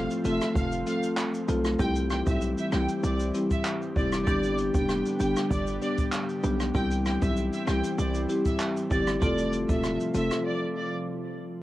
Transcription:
Already playing: F3 A3 C4 F4 A4
0.11 shaker
0.25 F1 A3 C4 F4 A4 E5, closed hi-hat, shaker
0.41 cross-stick, shaker
0.56 F1 F5, kick, shaker
0.72 shaker
0.87 A3 C4 F4 A4 F5, closed hi-hat, shaker
1.03 shaker
1.18 cross-stick, clap, shaker
1.34 shaker
1.48 B1 A3 C4 F4 A4, closed hi-hat, high timbale, shaker
1.65 cross-stick, shaker
1.79 C2 E3 G3 C4 E4 G4 G5, kick, shaker
1.96 shaker
2.11 G5, cross-stick, closed hi-hat, shaker
2.27 B1 G3 C4 E4 G4 E5, kick, shaker
2.42 shaker
2.58 E5, shaker
2.72 C2 G3 C4 E4 G4 G5, cross-stick, closed hi-hat, shaker
2.89 shaker
3.03 C2 D5, shaker
3.19 shaker
3.34 G3 C4 E4 G4, closed hi-hat, shaker
3.51 E5, kick, shaker
3.65 clap, shaker
3.82 shaker
3.96 F1 G3 C4 E4 G4 D5, kick, closed hi-hat, shaker
4.12 cross-stick, shaker
4.27 G1 D3 G3 B3 D4 G4 D5, kick, shaker
4.43 shaker
4.58 closed hi-hat, shaker
4.74 F1 G3 B3 D4 G4 G5, kick, shaker
4.89 cross-stick, shaker
5.05 shaker
5.19 G1 G3 B3 D4 G4 G5, closed hi-hat, shaker
5.36 cross-stick, shaker
5.50 G1 D5, kick, shaker
5.67 shaker
5.82 G3 B3 D4 G4 D5, closed hi-hat, shaker
5.98 kick, shaker
6.12 cross-stick, clap, shaker
6.29 shaker
6.43 B1 G3 B3 D4 G4, closed hi-hat, high timbale, shaker
6.60 cross-stick, shaker
6.74 C2 E3 G3 C4 E4 G4 G5, kick, shaker
6.91 shaker
7.05 G5, cross-stick, closed hi-hat, shaker
7.22 B1 G3 C4 E4 G4 E5, kick, shaker
7.36 shaker
7.53 E5, shaker
7.67 C2 G3 C4 E4 G4 G5, cross-stick, closed hi-hat, shaker
7.84 shaker
7.98 C2 D5, shaker
8.14 shaker
8.29 G3 C4 E4 G4, closed hi-hat, shaker
8.46 E5, kick, shaker
8.60 clap, shaker
8.77 shaker
8.91 G1 G3 C4 E4 G4 D5, kick, closed hi-hat, shaker
9.07 cross-stick, shaker
9.22 F1 C3 F3 A3 C4 F4 A4 D5, kick, shaker
9.38 shaker
9.53 closed hi-hat, shaker
9.69 E1 A3 C4 F4 A4 E5, kick, shaker
9.84 cross-stick, shaker
10.00 shaker
10.14 F1 A3 C4 F4 A4 E5, closed hi-hat, shaker
10.31 cross-stick, shaker
10.46 D5
10.77 D5

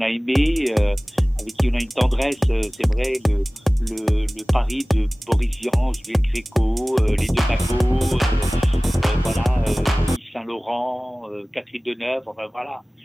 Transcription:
0.35 kick, closed hi-hat
0.46 closed hi-hat
0.56 closed hi-hat
0.66 closed hi-hat
0.77 kick, closed hi-hat
0.98 closed hi-hat
1.08 closed hi-hat
1.18 kick, closed hi-hat
1.39 closed hi-hat
1.49 closed hi-hat
1.60 kick, closed hi-hat
1.80 closed hi-hat
1.91 closed hi-hat
2.01 kick, closed hi-hat
2.11 closed hi-hat
2.22 closed hi-hat
2.32 closed hi-hat
2.42 kick, closed hi-hat
2.63 closed hi-hat
2.73 closed hi-hat
2.84 kick, closed hi-hat
3.04 closed hi-hat
3.15 closed hi-hat
3.25 kick, closed hi-hat
3.46 closed hi-hat
3.56 closed hi-hat
3.66 kick, closed hi-hat
3.77 closed hi-hat
3.87 closed hi-hat
3.98 closed hi-hat
4.08 kick, closed hi-hat
4.29 closed hi-hat
4.39 closed hi-hat
4.49 kick, closed hi-hat
4.70 closed hi-hat
4.80 closed hi-hat
4.91 kick, closed hi-hat
5.11 closed hi-hat
5.22 closed hi-hat
5.32 kick, closed hi-hat
5.42 closed hi-hat
5.53 closed hi-hat
5.63 closed hi-hat
5.73 kick, closed hi-hat
5.94 closed hi-hat
6.04 closed hi-hat
6.15 kick, closed hi-hat
6.35 closed hi-hat
6.46 closed hi-hat
6.56 kick, closed hi-hat
6.77 closed hi-hat
6.87 closed hi-hat
6.98 kick, closed hi-hat
7.08 F1, closed hi-hat
7.18 F1, open hi-hat
7.29 F1, closed hi-hat
7.39 kick, clap, closed hi-hat
7.49 F1
7.60 F1, open hi-hat
7.70 F1, closed hi-hat
7.80 kick, closed hi-hat
7.91 F1
8.01 F1, open hi-hat
8.11 F1, closed hi-hat
8.22 kick, clap, closed hi-hat
8.32 F1
8.42 F1, open hi-hat
8.53 F1, closed hi-hat
8.63 kick, closed hi-hat
8.73 F1, closed hi-hat
8.84 F1, open hi-hat
8.94 F1, closed hi-hat
9.04 kick, clap, closed hi-hat
9.15 F1
9.25 F1, open hi-hat
9.36 F1, closed hi-hat
9.46 kick, closed hi-hat
9.56 F1
9.67 F1, open hi-hat
9.77 F1, closed hi-hat
9.87 kick, clap, closed hi-hat
9.98 F1
10.08 F1, open hi-hat

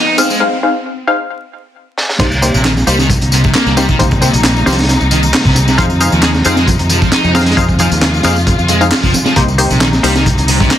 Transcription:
Already playing: C3 F3 G#3 D#4, riser
0.18 C4 D#4 G#4 C5 F5, closed hi-hat, tambourine
0.30 G#3, tambourine
0.40 D#4 G#4 C5 F5
0.63 D#4 G#4 C5 F5
1.07 D#4 G#4 C5 F5
1.98 snare
2.09 snare
2.19 C2 C3 G3 A#3 D#4 G4 C5, kick, closed hi-hat, crash, tambourine
2.32 tambourine
2.42 A#3 D#4 G4 C5, closed hi-hat, tambourine
2.54 A#1 C3, tambourine
2.65 D#3, snare, clap, closed hi-hat, tambourine
2.77 snare, tambourine
2.87 C2 G3 A#3 D#4 G4 C5, closed hi-hat, tambourine
2.99 D#3, snare, tambourine
3.10 kick, closed hi-hat, tambourine
3.21 C2, closed hi-hat, tambourine
3.32 C3, closed hi-hat, tambourine
3.43 C3, kick, tambourine
3.54 A#3, snare, clap, closed hi-hat, tambourine
3.66 C2, snare, tambourine
3.76 G3 A#3 D#4 G4 C5, snare, closed hi-hat, tambourine
3.88 D#3, kick, tambourine
3.99 C2 A#3 D#4 G4 C5, kick, closed hi-hat, tambourine
4.11 kick, tambourine
4.21 C3 A#3 D#4 G4 C5, closed hi-hat, tambourine
4.33 A#1, closed hi-hat, tambourine
4.44 snare, clap, closed hi-hat, tambourine
4.56 tambourine
4.66 C2 F3 A#3 D#4 G4 C5, snare, closed hi-hat, tambourine
4.72 snare, closed hi-hat
4.78 snare, closed hi-hat, tambourine
4.83 snare, closed hi-hat
4.89 snare, closed hi-hat, tambourine
5.01 C2, tambourine
5.11 D#3, closed hi-hat, tambourine
5.23 tambourine
5.34 snare, clap, open hi-hat, tambourine
5.45 C2 C3, kick, tambourine
5.55 snare, closed hi-hat, tambourine
5.68 C3, snare, tambourine
5.78 F2 F3 G#3 D#4 G#4 C5 F5, kick, closed hi-hat, tambourine
5.90 tambourine
6.00 D#4 G#4 C5 F5, closed hi-hat, tambourine
6.12 D#2 F3, tambourine
6.23 G#3, snare, clap, closed hi-hat, tambourine
6.34 snare, tambourine
6.45 F2 C4 D#4 G#4 C5 F5, closed hi-hat, tambourine
6.56 G#3, snare, tambourine
6.67 kick, closed hi-hat, tambourine
6.79 F2, closed hi-hat, tambourine
6.89 F3, closed hi-hat, tambourine
7.02 F3, kick, tambourine
7.12 D#4, snare, clap, closed hi-hat, tambourine
7.24 F2, snare, tambourine
7.35 C4 D#4 G#4 C5 F5, snare, closed hi-hat, tambourine
7.41 snare, closed hi-hat
7.45 G#3, snare, closed hi-hat, tambourine
7.51 snare, closed hi-hat
7.57 F2 D#4 F4 G#4 C5 F5, kick, closed hi-hat, tambourine
7.69 kick, tambourine
7.79 F3 D#4 G#4 C5 F5, closed hi-hat, tambourine
7.91 D#2, closed hi-hat, tambourine
8.02 snare, clap, closed hi-hat, tambourine
8.14 tambourine
8.23 F2 A#3 D#4 G#4 C5 F5, snare, closed hi-hat, tambourine
8.36 tambourine
8.47 kick, closed hi-hat, tambourine
8.58 F2, tambourine
8.68 G#3, closed hi-hat, tambourine
8.81 D#4 G#4 C5 F5, tambourine
8.91 snare, clap, open hi-hat, tambourine
9.03 F1 F3, kick, tambourine
9.14 snare, closed hi-hat, tambourine
9.25 F3, snare, tambourine
9.36 C2 C3 G3 A#3 D#4 G4 C5, kick, closed hi-hat, tambourine
9.48 tambourine
9.58 A#3 D#4 G4 C5, closed hi-hat, open hi-hat, tambourine
9.70 A#1 C3, tambourine
9.80 D#3, snare, clap, closed hi-hat, tambourine
9.93 snare, tambourine
10.03 C2 G3 A#3 D#4 G4 C5, closed hi-hat, open hi-hat, tambourine
10.15 D#3, snare, tambourine
10.26 kick, closed hi-hat, tambourine
10.37 C2, closed hi-hat, tambourine
10.48 C3, closed hi-hat, open hi-hat, tambourine
10.60 C3, kick, tambourine
10.71 A#3, snare, clap, closed hi-hat, tambourine

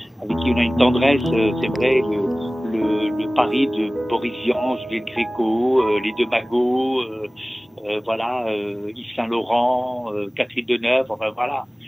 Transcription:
Already playing: E2 G#3 B3 C#4 F#4 G#5 B5 C#6 F#6
0.30 E2
0.76 B2
1.24 E3
1.73 G#3
2.26 B3
2.82 D#4
3.38 G#4
3.95 B4
4.55 D#5
5.16 G#5
5.79 B5

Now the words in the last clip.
avec qui on a une tendresse, euh, c'est vrai, le, Paris de Boris Vian, Juliette Gréco, les deux Magots, voilà, Yves Saint-Laurent, Catherine Deneuve, enfin voilà.